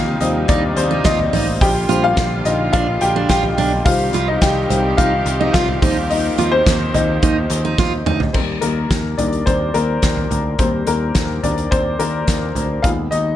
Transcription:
Already playing: picked electric bass D#2, string section C3 G3 A#3 D#4, upright piano F4 G4 F5 G5
0.20 picked electric bass D#2, upright piano F3 G3 C4 D#4 D#5, hi-hat pedal, open hi-hat
0.48 picked electric bass D#2, upright piano D4 D5, steel-string acoustic guitar D#4, kick, hi-hat pedal, open hi-hat
0.77 picked electric bass D#2, upright piano C4 C5, hi-hat pedal, open hi-hat
0.91 steel-string acoustic guitar D#4
1.04 picked electric bass D#2, upright piano D#4 D#5, steel-string acoustic guitar F4, kick, snare, hi-hat pedal, open hi-hat
1.19 floor tom
1.33 picked electric bass A1, steel-string acoustic guitar D#4, floor tom, hi-hat pedal, open hi-hat
1.61 picked electric bass A#1, string section D3 G3 F4, upright piano G4 G5, kick, hi-hat pedal, open hi-hat
1.89 picked electric bass A#1, upright piano D3 G3 C4, steel-string acoustic guitar F4, hi-hat pedal, open hi-hat
2.04 upright piano F4 F5
2.17 picked electric bass A#1, kick, snare, hi-hat pedal, open hi-hat
2.45 picked electric bass A#1, upright piano D#4 D#5, hi-hat pedal, open hi-hat
2.73 picked electric bass A#1, steel-string acoustic guitar D4, upright piano F4 F5, kick, hi-hat pedal, open hi-hat
3.01 picked electric bass A#1, upright piano G4 G5, hi-hat pedal, open hi-hat
3.16 steel-string acoustic guitar D4
3.29 picked electric bass A#1, steel-string acoustic guitar F4, upright piano G4 G5, kick, snare, hi-hat pedal, open hi-hat
3.44 floor tom
3.58 picked electric bass B1, steel-string acoustic guitar D4, floor tom, hi-hat pedal, open hi-hat
3.85 picked electric bass C2, string section D#3 C4 G4, upright piano D#3 G3 C4 F4 F5, kick, hi-hat pedal, open hi-hat
4.13 picked electric bass C2, steel-string acoustic guitar F4, hi-hat pedal, open hi-hat
4.28 upright piano D#4 D#5
4.41 picked electric bass C2, upright piano G4 G5, kick, snare, hi-hat pedal, open hi-hat
4.69 picked electric bass C2, upright piano D#3 G3 C4, floor tom, hi-hat pedal, open hi-hat
4.97 picked electric bass C2, steel-string acoustic guitar D#4, upright piano F4 F5, kick, hi-hat pedal, open hi-hat
5.26 picked electric bass C2, hi-hat pedal, open hi-hat
5.40 steel-string acoustic guitar D#4, upright piano D#4 D#5
5.53 picked electric bass C2, steel-string acoustic guitar F4, upright piano F4 F5, kick, snare, hi-hat pedal, open hi-hat
5.68 floor tom
5.81 picked electric bass D#2, string section D#3 A#3, upright piano F3 G3 C4, steel-string acoustic guitar D#4, kick, floor tom, hi-hat pedal, open hi-hat
6.10 upright piano D#4 D#5, hi-hat pedal, open hi-hat
6.38 picked electric bass D#2, steel-string acoustic guitar F4, hi-hat pedal, open hi-hat
6.52 upright piano C4 C5
6.66 picked electric bass D#2, kick, snare, hi-hat pedal, open hi-hat
6.94 picked electric bass D#2, upright piano D#4 D#5, floor tom, hi-hat pedal, open hi-hat
7.22 picked electric bass D#2, steel-string acoustic guitar D#4, kick, hi-hat pedal, open hi-hat
7.50 picked electric bass D#2, hi-hat pedal, open hi-hat
7.65 steel-string acoustic guitar D#4
7.78 picked electric bass D#2, steel-string acoustic guitar F4, kick, snare
8.06 picked electric bass D2, steel-string acoustic guitar D#4, mid tom
8.20 floor tom
8.33 picked electric bass D#2, upright piano D#3 G3 A#3 C4 C5, kick, crash
8.61 picked electric bass D#2, upright piano A#3 A#4, closed hi-hat
8.90 picked electric bass D#2, kick, snare, closed hi-hat
9.18 picked electric bass D#2, upright piano D#3 G3 A#3 D4 D5, closed hi-hat, floor tom
9.33 closed hi-hat
9.46 picked electric bass D#2, upright piano C4 C5, kick, closed hi-hat
9.74 picked electric bass D#2, upright piano A#3 A#4, closed hi-hat
10.02 picked electric bass D#2, kick, snare, closed hi-hat
10.17 floor tom
10.31 picked electric bass D2, closed hi-hat, floor tom
10.59 picked electric bass D#2, upright piano D#3 G3 A#3 C4 C5, kick, closed hi-hat
10.87 picked electric bass D#2, upright piano A#3 A#4, closed hi-hat
11.15 picked electric bass D#2, kick, snare, closed hi-hat
11.43 picked electric bass D#2, upright piano D4 D5, closed hi-hat, floor tom
11.58 closed hi-hat
11.71 picked electric bass D#2, upright piano C4 C5, kick, closed hi-hat
11.99 picked electric bass D#2, upright piano A#3 A#4, closed hi-hat
12.27 picked electric bass D#2, kick, snare, closed hi-hat
12.55 picked electric bass D2, closed hi-hat, floor tom
12.82 picked electric bass D#2, upright piano D#3 G#3 B3 F4 F5, kick, closed hi-hat
13.11 picked electric bass D#2, upright piano D#4 D#5, closed hi-hat

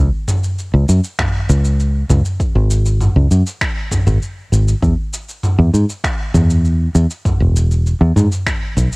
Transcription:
0.28 mid tom, shaker
0.43 shaker
0.59 shaker
0.74 fingered electric bass C#2
0.89 fingered electric bass F#2, shaker
1.04 shaker
1.19 finger snap, kick, mid tom, shaker
1.49 fingered electric bass C#2, shaker
1.65 shaker
1.80 shaker
2.10 fingered electric bass C#2, mid tom, shaker
2.25 shaker
2.40 kick, shaker
2.55 fingered electric bass G#1
2.70 shaker
2.86 shaker
3.01 mid tom, shaker
3.16 fingered electric bass C#2
3.31 fingered electric bass F#2, shaker
3.46 shaker
3.61 finger snap, kick, shaker
3.91 kick, mid tom, shaker
4.07 fingered electric bass G#1, shaker
4.22 shaker
4.52 fingered electric bass G#1, shaker
4.68 shaker
4.82 fingered electric bass E2, kick, shaker
5.13 shaker
5.29 shaker
5.43 mid tom, shaker
5.59 fingered electric bass E2
5.74 fingered electric bass G#2, shaker
5.89 shaker
6.04 finger snap, kick, shaker
6.34 fingered electric bass E2, mid tom, shaker
6.50 shaker
6.65 shaker
6.95 fingered electric bass E2, shaker
7.10 shaker
7.25 kick, mid tom, shaker
7.40 fingered electric bass E1
7.56 shaker
7.71 shaker
7.86 shaker
8.01 fingered electric bass E2
8.16 fingered electric bass G#2, mid tom, shaker
8.32 shaker
8.46 finger snap, kick, shaker
8.77 fingered electric bass B1, kick, shaker
8.92 shaker

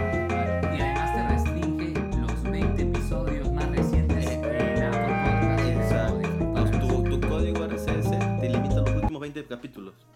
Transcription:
Already playing: upright bass F2, tenor saxophone C4, flute E5
0.12 upright piano F3 F4, high bongo, high conga, maracas
0.29 upright piano G#3 G#4, tenor saxophone C4, flute F5, high bongo, high conga, high timbale, claves, maracas
0.46 tenor saxophone C4, upright piano C4 C5, flute D#5, high conga, maracas
0.62 tenor saxophone C4, flute D#5, high bongo, high conga, high timbale, low timbale, maracas
0.79 upright bass A#1, upright piano F4 F5, tenor saxophone F4, flute G#5, high bongo, high conga, maracas
0.96 high bongo, high conga, high timbale, claves, maracas
1.12 upright piano A#3 A#4, high bongo, high conga, maracas
1.28 upright bass D#2, high bongo, low bongo, high conga, high timbale, low timbale, maracas
1.45 upright piano D#4 D#5, high bongo, high conga, high timbale, claves, maracas
1.62 upright piano D#3 D#4, high bongo, high conga, maracas
1.79 high conga, high timbale, maracas
1.95 upright piano G3 G4, high bongo, high conga, high timbale, low timbale, claves, maracas
2.11 upright bass A#1, upright piano D#3 D#4, high bongo, high conga, maracas
2.28 high bongo, high conga, high timbale, maracas
2.44 upright piano G3 G4, high bongo, high conga, high timbale, maracas
2.61 upright bass F1, high bongo, low bongo, high conga, high timbale, low timbale, claves, maracas
2.78 upright piano F3 F4, high bongo, high conga, maracas
2.94 upright piano G#3 G#4, high bongo, high conga, high timbale, claves, maracas
3.11 upright piano C4 C5, high conga, maracas
3.27 high bongo, high conga, high timbale, low timbale, maracas
3.44 upright bass A#1, upright piano F4 F5, high bongo, maracas
3.60 high bongo, high timbale, claves, maracas
3.77 upright bass D2, upright piano A#3 A#4, low conga, high timbale, maracas
3.93 upright bass D#2, low bongo, low conga, maracas
4.09 upright piano D#4 D#5, low bongo, low conga, low timbale, claves, maracas
4.26 upright piano D#3 D#4 D#5, high bongo, high conga, maracas
4.43 tenor saxophone A#2, flute D#5, high conga, high timbale, maracas
4.60 upright piano G3 G4 A#4, high bongo, high conga, high timbale, low timbale, claves, maracas
4.76 upright bass A#1, upright piano G3 G4 A#4, high bongo, high conga, maracas
4.92 tenor saxophone D3, flute F5, high bongo, high conga, high timbale, maracas
5.08 tenor saxophone D#3, upright piano G3 G4 A#4, flute G5, high bongo, high conga, high timbale, maracas
5.25 upright bass A1, high bongo, low bongo, high conga, high timbale, low timbale, claves, maracas
5.42 upright piano E3 E4 E5, high bongo, high conga, maracas
5.58 tenor saxophone C#3, flute E5, high bongo, high conga, high timbale, claves, maracas
5.74 tenor saxophone C#3, upright piano G3 G4 A4, flute E5, high conga, maracas
5.91 upright piano E3 E4 E5, high bongo, high conga, high timbale, low timbale, maracas
6.07 upright bass E2, upright piano G3 G4 A4, high bongo, high conga, maracas
6.24 high bongo, high conga, high timbale, claves, maracas
6.40 upright bass A1, upright piano E3 E4 E5, high bongo, high conga, maracas
6.56 upright bass G#1, high bongo, low bongo, high conga, high timbale, low timbale, maracas
6.73 upright piano F3 F4 F5, high bongo, high conga, high timbale, claves, maracas
6.89 upright piano F3 F4 F5, high bongo, high conga, maracas
7.06 high conga, high timbale, maracas
7.22 upright piano G#3 G#4 C5, high bongo, high conga, high timbale, low timbale, claves, maracas
7.38 upright bass D#2, upright piano G#3 G#4 C5, high bongo, high conga, maracas
7.55 high bongo, high conga, high timbale, maracas
7.71 upright piano G#3 G#4 C5, high bongo, high conga, high timbale, maracas
7.88 upright bass A1, high bongo, low bongo, high conga, high timbale, low timbale, claves, maracas
8.04 upright piano G3 G4 G5, high bongo, high conga, maracas
8.21 high bongo, high conga, high timbale, claves, maracas
8.38 upright piano C4 C5 D#5, high conga, maracas
8.54 upright piano G3 G4 G5, high bongo, high conga, high timbale, low timbale, maracas
8.69 upright bass G#1, upright piano C4 C5 D#5, high bongo, maracas
8.86 high bongo, high conga, high timbale, claves, maracas
9.03 upright bass G#1, upright piano G#3 G#4 G#5, high bongo, high conga, high timbale, maracas

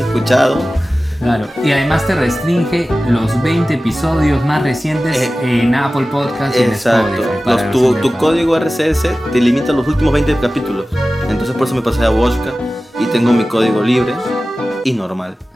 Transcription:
Already playing: upright bass A1, accordion E4
0.06 accordion A4
0.19 steel-string acoustic guitar A3 B3 C#4 E4, accordion G4
0.25 accordion C#4
0.54 upright bass F#2, steel-string acoustic guitar A3 B3 C#4 E4
0.75 upright bass E2
0.89 upright bass D2
1.21 steel-string acoustic guitar A3 B3 D4 F#4
1.46 accordion G5
1.52 accordion F#5
1.56 steel-string acoustic guitar A3 B3 D4 F#4
1.61 accordion E5
1.84 accordion D5
1.89 upright bass G1, accordion A4 C#5
2.10 accordion B4
2.22 steel-string acoustic guitar A3 B3 D4 G4, accordion D5
2.52 steel-string acoustic guitar A3, accordion C#5
2.57 steel-string acoustic guitar B3 D4 G4, accordion B4
2.88 upright bass A1, steel-string acoustic guitar A3 D4 E4 G4, accordion D4 G4
3.06 accordion A4 B4
3.23 upright bass A1, steel-string acoustic guitar A3 C#4 E4 G4, accordion C#5
3.27 accordion G4
3.43 accordion B4
3.56 steel-string acoustic guitar A3 C#4 E4 G4, accordion A4
3.77 accordion G4
3.88 upright bass D2
3.93 accordion C#4 F#4
4.21 steel-string acoustic guitar A3 C#4 D4 F#4
4.55 steel-string acoustic guitar A3 C#4 D4 F#4
4.92 accordion D4 B4
5.24 steel-string acoustic guitar A3 B3 D4 F#4
5.57 steel-string acoustic guitar A3 B3 D4 F#4, accordion A4
5.68 accordion B4
5.77 accordion D4 A4
6.24 steel-string acoustic guitar A3 B3 D4 G4, accordion B3 G4
6.56 steel-string acoustic guitar A3 B3 D4 G4
6.91 accordion F4 C#5
7.21 steel-string acoustic guitar G#3 B3 C#4 F4, accordion B4
7.55 steel-string acoustic guitar G#3 B3 C#4 F4, accordion G#4
7.89 accordion C#4 A#4
8.12 accordion B4
8.22 steel-string acoustic guitar F#3 A#3 C#4 F#4, accordion A#4
8.56 steel-string acoustic guitar F#3 A#3 C#4 F#4, accordion C#5
8.91 upright bass D2, accordion F#4 A4
9.23 steel-string acoustic guitar A3 B3 D4 F#4, accordion B4
9.44 accordion C#5
9.60 steel-string acoustic guitar A3 B3 D4 F#4, accordion D5
9.71 accordion D5
9.83 accordion D5
9.93 upright bass G1, accordion D4
9.97 accordion B4
10.25 steel-string acoustic guitar G3 B3 D4 G4, accordion G4
10.57 steel-string acoustic guitar G3 B3 D4 G4
10.62 accordion A4
10.77 accordion B4
10.92 upright bass F#1, accordion A#4 C#5
11.22 steel-string acoustic guitar F#3 A#3 C#4 F#4
11.26 accordion A#4
11.54 steel-string acoustic guitar F#3 A#3 C#4 F#4
11.58 accordion F#4
11.80 accordion A#4
11.90 upright bass B1, accordion D4 B4
12.24 steel-string acoustic guitar F#3 B3 D4 F#4
12.59 steel-string acoustic guitar F#3 B3 D4 F#4
12.93 accordion D4 B4
13.25 steel-string acoustic guitar F#3 A3 B3 D4 F#4, accordion A4
13.52 accordion G4
13.60 steel-string acoustic guitar F#3 A3 B3 D4 F#4, accordion F#4
13.92 accordion B3 G4
14.17 accordion A4
14.25 steel-string acoustic guitar G3 A3 B3 D4 G4, accordion G4
14.57 steel-string acoustic guitar G3 A3 B3 D4 G4, accordion B4

